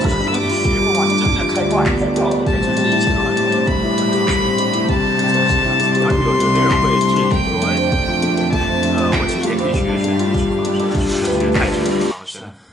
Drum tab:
HH |x-xxx-xxx-xxx-xx|x-xxx-xxx-xxx-xx|x-xxx-xxx-xxx-xx|x-xxx-xxx-xxx-xx|
CP |------------x---|------------x---|------------x---|------------x---|
BD |o---o---o---o---|o---o---o---o---|o---o---o---o---|o---o---o---o---|

HH |x-xxx-xxx-xxx-xx|
CP |------------x---|
BD |o---o---o---o---|